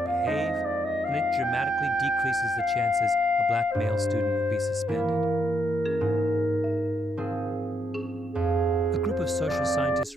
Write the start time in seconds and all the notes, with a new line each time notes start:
Already playing: F2 C4 D#4
0.06 F5
0.27 F3 G#3 D#4 D#5
0.65 D5
0.84 D#5
1.04 F5
1.42 G5
2.59 F5
3.71 G2 C5
4.88 E3 A#3 E4 A#4
6.01 G#2
7.17 F3 C4 G#4
8.33 F2 G#4
9.10 C5
9.48 F3 C4 G#4 D5